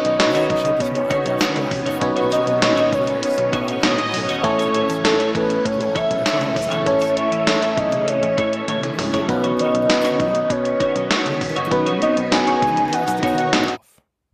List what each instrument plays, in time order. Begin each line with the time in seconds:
Already playing: fm electric piano B2 C#4 D#4 F#4 B4 C#5, string machine D#3 B3 C#4, soft synth lead D#5
0.05 picked electric bass B1, muted clean electric guitar stroke, closed hi-hat
0.19 fm electric piano C#4 D#4 F#4 B4 C#5, muted clean electric guitar stroke, snare, closed hi-hat, tambourine
0.35 clean electric guitar D#4 F#4 C#5, closed hi-hat
0.50 picked electric bass B1, soft synth lead D#5, muted clean electric guitar stroke, kick, closed hi-hat
0.65 muted clean electric guitar stroke, closed hi-hat
0.80 picked electric bass B2, soft synth lead C#5, muted clean electric guitar stroke, kick, closed hi-hat
0.95 muted clean electric guitar stroke, closed hi-hat
1.10 clean electric guitar D#4 F#4 C#5, kick, closed hi-hat
1.25 picked electric bass B1, clean electric guitar D#4 F#4 C#5, closed hi-hat
1.40 clean electric guitar D#4 F#4 C#5, snare, closed hi-hat, tambourine
1.56 picked electric bass C#2, muted clean electric guitar stroke, closed hi-hat
1.71 picked electric bass E1, muted clean electric guitar stroke, kick, open hi-hat
1.86 picked electric bass F#1, clean electric guitar D#4 F#4 C#5, closed hi-hat
2.01 picked electric bass B1, fm electric piano B2 C#4 D#4 F#4 B4 C#5, soft synth lead B4, muted clean electric guitar stroke, kick, closed hi-hat
2.16 clean electric guitar D#4 F#4 C#5, closed hi-hat
2.31 clean electric guitar D#4 F#4 C#5, soft synth lead D#5, closed hi-hat
2.47 picked electric bass B1, muted clean electric guitar stroke, closed hi-hat
2.61 fm electric piano C#4 D#4 F#4 B4 C#5, soft synth lead D#5, muted clean electric guitar stroke, snare, closed hi-hat, tambourine
2.77 clean electric guitar D#4 F#4 C#5, closed hi-hat
2.92 picked electric bass C#2, soft synth lead C#5, muted clean electric guitar stroke, kick, closed hi-hat
3.07 muted clean electric guitar stroke, closed hi-hat
3.22 soft synth lead C#5, muted clean electric guitar stroke, closed hi-hat
3.38 picked electric bass B1, muted clean electric guitar stroke, closed hi-hat
3.52 picked electric bass B2, clean electric guitar D#4 F#4 C#5, kick, closed hi-hat
3.68 clean electric guitar D#4 F#4 C#5, closed hi-hat
3.83 picked electric bass B2, clean electric guitar D#4 F#4 C#5, violin section D#5, snare, closed hi-hat, tambourine
3.98 muted clean electric guitar stroke, closed hi-hat
4.13 picked electric bass B1, muted clean electric guitar stroke, open hi-hat
4.28 picked electric bass E1, clean electric guitar D#4 F#4 C#5, closed hi-hat
4.43 picked electric bass A1, fm electric piano A2 A3 C#4 E4 A4 C#5, string machine E3 A3, violin section C#5, muted clean electric guitar stroke, kick, closed hi-hat
4.59 clean electric guitar E4 A4 C#5, closed hi-hat
4.74 clean electric guitar E4 A4 C#5, closed hi-hat
4.89 picked electric bass A1, muted clean electric guitar stroke, closed hi-hat
5.04 fm electric piano A3 C#4 E4 A4 C#5, soft synth lead A4, muted clean electric guitar stroke, snare, closed hi-hat, tambourine
5.19 clean electric guitar E4 A4 C#5, closed hi-hat
5.34 picked electric bass A1, soft synth lead B4, muted clean electric guitar stroke, kick, closed hi-hat
5.49 muted clean electric guitar stroke, closed hi-hat
5.65 picked electric bass A2, soft synth lead C#5, muted clean electric guitar stroke, kick, closed hi-hat
5.80 muted clean electric guitar stroke, closed hi-hat
5.95 clean electric guitar E4 A4 C#5, soft synth lead E5, kick, closed hi-hat
6.10 picked electric bass B1, muted clean electric guitar stroke, closed hi-hat
6.25 clean electric guitar E4 A4 C#5, soft synth lead E5, snare, closed hi-hat, tambourine
6.41 picked electric bass C#2, muted clean electric guitar stroke, closed hi-hat
6.56 picked electric bass F#1, muted clean electric guitar stroke, kick, open hi-hat
6.71 picked electric bass E1, clean electric guitar E4 A4 C#5, closed hi-hat
6.86 picked electric bass A1, fm electric piano A2 A3 C#4 E4 A4 C#5, soft synth lead C#5, muted clean electric guitar stroke, kick, closed hi-hat
7.01 clean electric guitar E4 A4 C#5, closed hi-hat
7.16 clean electric guitar E4 A4 C#5, soft synth lead E5, closed hi-hat
7.32 picked electric bass A1, muted clean electric guitar stroke, closed hi-hat
7.46 fm electric piano A3 C#4 E4 A4 C#5, snare, closed hi-hat, tambourine
7.62 clean electric guitar E4 A4 C#5, closed hi-hat
7.77 picked electric bass B1, soft synth lead D#5, muted clean electric guitar stroke, kick, closed hi-hat
7.92 muted clean electric guitar stroke, closed hi-hat
8.07 soft synth lead C#5, muted clean electric guitar stroke, closed hi-hat
8.23 picked electric bass A1, muted clean electric guitar stroke, closed hi-hat
8.38 picked electric bass A2, clean electric guitar E4 A4 C#5, kick, closed hi-hat
8.53 clean electric guitar E4 A4 C#5, closed hi-hat
8.68 picked electric bass A2, clean electric guitar E4 A4 C#5, closed hi-hat, high tom
8.83 muted clean electric guitar stroke, closed hi-hat, mid tom
8.98 picked electric bass C#2, muted clean electric guitar stroke, mid tom, open hi-hat
9.13 picked electric bass F#1, clean electric guitar E4 A4 C#5, closed hi-hat, floor tom
9.28 picked electric bass B1, fm electric piano B2 B3 C#4 D#4 F#4 B4, string machine D#3 B3, soft synth lead B4, muted clean electric guitar stroke, kick, closed hi-hat
9.44 clean electric guitar D#4 F#4 C#5, closed hi-hat
9.59 clean electric guitar D#4 F#4 C#5, soft synth lead D#5, closed hi-hat
9.74 picked electric bass B1, muted clean electric guitar stroke, closed hi-hat
9.89 fm electric piano B3 C#4 D#4 F#4 B4, muted clean electric guitar stroke, snare, closed hi-hat, tambourine
10.04 clean electric guitar D#4 F#4 C#5, closed hi-hat
10.20 picked electric bass B1, soft synth lead D#5, muted clean electric guitar stroke, kick, closed hi-hat
10.35 muted clean electric guitar stroke, closed hi-hat
10.50 picked electric bass B2, soft synth lead C#5, muted clean electric guitar stroke, kick, closed hi-hat
10.65 muted clean electric guitar stroke, closed hi-hat
10.80 clean electric guitar D#4 F#4 C#5, kick, closed hi-hat
10.95 picked electric bass B1, clean electric guitar D#4 F#4 C#5, closed hi-hat
11.10 clean electric guitar D#4 F#4 C#5, snare, closed hi-hat, tambourine
11.26 picked electric bass C#2, muted clean electric guitar stroke, closed hi-hat
11.41 picked electric bass E1, muted clean electric guitar stroke, kick, open hi-hat
11.56 picked electric bass F#1, clean electric guitar D#4 F#4 C#5, closed hi-hat
11.71 picked electric bass B1, fm electric piano B2 B3 C#4 D#4 F#4 B4, string machine D#4, soft synth lead B4, kick, closed hi-hat
11.86 clean electric guitar D#4 F#4 C#5, closed hi-hat
12.01 clean electric guitar D#4 F#4 C#5, soft synth lead D#5, closed hi-hat
12.17 picked electric bass B1, muted clean electric guitar stroke, closed hi-hat
12.31 fm electric piano B3 C#4 D#4 F#4 B4, soft synth lead G#5, muted clean electric guitar stroke, snare, closed hi-hat, tambourine
12.47 clean electric guitar D#4 F#4 C#5, closed hi-hat
12.62 picked electric bass C#2, muted clean electric guitar stroke, kick, closed hi-hat
12.77 muted clean electric guitar stroke, closed hi-hat
12.93 soft synth lead F#5, muted clean electric guitar stroke, closed hi-hat
13.08 picked electric bass B1, muted clean electric guitar stroke, closed hi-hat
13.23 picked electric bass B2, clean electric guitar D#4 F#4 C#5, soft synth lead F#5, kick, closed hi-hat
13.38 clean electric guitar D#4 F#4 C#5, closed hi-hat
13.53 picked electric bass B2, clean electric guitar D#4 F#4 C#5, snare, closed hi-hat, tambourine
13.68 muted clean electric guitar stroke, closed hi-hat